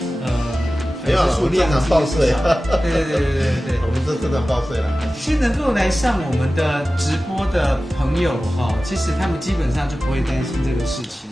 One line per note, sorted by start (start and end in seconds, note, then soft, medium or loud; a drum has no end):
0.00 0.12 F3 medium
0.00 0.15 C4 medium
0.00 0.25 C4 medium
0.00 0.15 F4 medium
0.00 0.16 A4 medium
0.00 0.25 A4 medium
0.00 0.16 C5 medium
0.00 0.25 F5 medium
0.00 open hi-hat medium
0.14 0.25 A3 medium
0.27 2.10 D3 medium
0.27 2.10 F3 medium
0.27 0.55 D4 medium
0.27 0.55 E4 medium
0.27 0.55 F4 medium
0.27 0.55 A4 medium
0.27 0.50 D5 loud
0.27 6.28 E5 medium
0.27 0.55 E5 medium
0.27 kick loud
0.27 closed hi-hat medium
0.27 crash loud
0.53 0.92 D2 loud
0.53 0.91 E5 medium
0.53 closed hi-hat medium
0.67 0.94 D4 medium
0.67 0.94 E4 medium
0.67 0.94 F4 medium
0.67 0.94 A4 medium
0.67 0.94 C5 medium
0.80 snare medium
0.80 clap loud
0.80 closed hi-hat medium
1.06 1.44 A1 medium
1.06 1.34 D4 medium
1.06 1.34 E4 medium
1.06 1.34 F4 medium
1.06 1.34 A4 medium
1.06 1.18 D5 medium
1.06 1.34 D5 medium
1.06 kick loud
1.06 closed hi-hat medium
1.33 kick loud
1.33 closed hi-hat loud
1.46 1.82 D4 medium
1.46 1.82 E4 medium
1.46 1.82 F4 medium
1.46 1.83 A4 medium
1.46 1.83 E5 medium
1.59 1.97 A1 loud
1.59 1.70 C5 medium
1.59 closed hi-hat medium
1.85 snare loud
1.85 clap loud
1.85 closed hi-hat loud
1.98 2.12 D4 medium
1.98 2.11 E4 medium
1.98 2.12 F4 medium
1.98 2.11 A4 medium
1.98 2.12 E5 loud
2.11 2.49 A1 loud
2.11 4.20 C3 medium
2.11 4.20 A3 medium
2.11 2.64 C4 loud
2.11 2.64 E4 medium
2.11 2.65 A4 loud
2.11 closed hi-hat medium
2.38 2.60 D5 loud
2.38 closed hi-hat loud
2.64 3.02 A1 loud
2.64 3.01 E5 medium
2.64 closed hi-hat medium
2.77 3.05 C4 medium
2.77 3.05 E4 medium
2.77 3.05 B4 medium
2.90 snare medium
2.90 clap loud
2.90 closed hi-hat medium
3.17 3.55 E2 loud
3.17 3.44 C4 medium
3.17 3.44 E4 medium
3.17 3.45 A4 medium
3.17 3.28 D5 medium
3.17 kick loud
3.17 closed hi-hat medium
3.43 closed hi-hat loud
3.56 3.93 C4 medium
3.56 3.93 E4 medium
3.56 3.93 A4 medium
3.69 4.07 E2 loud
3.69 4.07 C5 medium
3.69 kick loud
3.69 closed hi-hat medium
3.95 snare loud
3.95 clap loud
3.95 closed hi-hat medium
4.09 4.22 C4 medium
4.09 4.21 E4 medium
4.09 4.21 A4 medium
4.22 4.60 D2 medium
4.22 6.30 D3 medium
4.22 6.30 F3 medium
4.22 4.75 F3 loud
4.22 4.75 A3 medium
4.22 4.75 D4 medium
4.22 4.75 E4 medium
4.22 4.75 A4 loud
4.22 closed hi-hat medium
4.48 4.71 D5 loud
4.48 kick loud
4.48 closed hi-hat loud
4.74 5.12 D2 loud
4.74 5.12 E5 medium
4.74 closed hi-hat medium
4.88 5.15 F3 medium
4.88 5.15 A3 medium
4.88 5.15 D4 medium
4.88 5.15 E4 medium
4.88 5.15 A4 medium
5.01 snare medium
5.01 clap loud
5.01 closed hi-hat medium
5.27 5.65 A1 medium
5.27 5.55 F3 medium
5.27 5.55 A3 medium
5.27 5.55 D4 medium
5.27 5.55 E4 medium
5.27 5.55 A4 medium
5.27 5.39 D5 medium
5.27 kick loud
5.27 closed hi-hat medium
5.54 kick medium
5.54 closed hi-hat loud
5.67 6.03 F3 medium
5.67 6.03 A3 medium
5.67 6.04 D4 medium
5.67 6.04 E4 medium
5.67 6.04 A4 medium
5.79 6.18 A1 loud
5.79 5.91 C5 medium
5.79 closed hi-hat medium
6.06 snare loud
6.06 clap loud
6.06 closed hi-hat medium
6.19 6.33 F3 medium
6.19 6.33 A3 medium
6.19 6.33 D4 medium
6.19 6.33 E4 medium
6.19 6.33 G4 loud
6.32 6.70 F2 medium
6.32 8.67 C3 medium
6.32 8.67 A3 medium
6.32 6.85 C4 loud
6.32 6.85 F4 medium
6.32 8.67 F4 loud
6.32 6.85 A4 loud
6.32 closed hi-hat medium
6.59 6.82 D5 loud
6.59 closed hi-hat medium
6.85 7.23 F2 loud
6.85 7.22 F5 medium
6.85 closed hi-hat medium
6.98 7.26 C4 medium
6.98 7.26 F4 medium
6.98 7.26 A4 medium
7.11 snare medium
7.11 clap loud
7.11 closed hi-hat medium
7.38 7.76 C2 loud
7.38 7.65 C4 medium
7.38 7.65 F4 medium
7.38 7.65 A4 medium
7.38 7.49 D5 medium
7.38 kick loud
7.38 closed hi-hat medium
7.64 kick medium
7.64 closed hi-hat loud
7.77 8.14 C4 medium
7.77 8.14 F4 medium
7.77 8.14 A4 medium
7.90 8.28 C2 loud
7.90 8.28 C5 medium
7.90 kick loud
7.90 closed hi-hat medium
8.17 snare medium
8.17 clap loud
8.17 closed hi-hat loud
8.30 8.57 C4 medium
8.30 8.58 F4 medium
8.30 8.58 A4 medium
8.43 8.81 F2 medium
8.43 open hi-hat medium
8.69 10.52 D3 medium
8.69 8.97 F3 medium
8.69 10.52 F3 medium
8.69 8.97 A3 medium
8.69 8.97 D4 medium
8.69 11.01 E4 loud
8.69 8.97 E4 medium
8.69 8.97 A4 medium
8.69 8.92 D5 loud
8.69 kick loud
8.69 closed hi-hat loud
8.96 9.34 D2 medium
8.96 9.33 E5 medium
8.96 closed hi-hat medium
9.09 9.36 F3 medium
9.09 9.37 A3 medium
9.09 9.37 D4 medium
9.09 9.37 E4 medium
9.09 9.37 A4 medium
9.22 snare medium
9.22 clap loud
9.22 closed hi-hat medium
9.48 9.86 A1 medium
9.48 9.76 F3 medium
9.48 9.76 A3 medium
9.48 9.76 D4 medium
9.48 9.76 E4 medium
9.48 9.76 A4 medium
9.48 9.60 D5 medium
9.48 kick loud
9.48 closed hi-hat medium
9.75 kick medium
9.75 closed hi-hat loud
9.88 10.25 F3 medium
9.88 10.25 A3 medium
9.88 10.25 D4 medium
9.88 10.25 E4 medium
9.88 10.25 A4 medium
10.01 10.39 A1 loud
10.01 10.12 C5 medium
10.01 closed hi-hat medium
10.27 snare loud
10.27 clap loud
10.27 closed hi-hat loud
10.40 10.54 F3 medium
10.40 10.54 A3 medium
10.40 10.54 D4 medium
10.40 10.53 E4 medium
10.40 10.54 G4 loud
10.53 10.92 A1 medium
10.53 11.01 C3 medium
10.53 11.01 A3 medium
10.53 11.01 C4 loud
10.53 11.01 E4 medium
10.53 11.01 A4 loud
10.53 closed hi-hat medium
10.80 11.01 D5 loud
10.80 closed hi-hat loud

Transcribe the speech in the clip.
呃粉丝数量是不少。对对对对对对。我们这正常报税了。其实能够来上我们的直播的朋友哈，其实他们基本上就不会担心这个事情。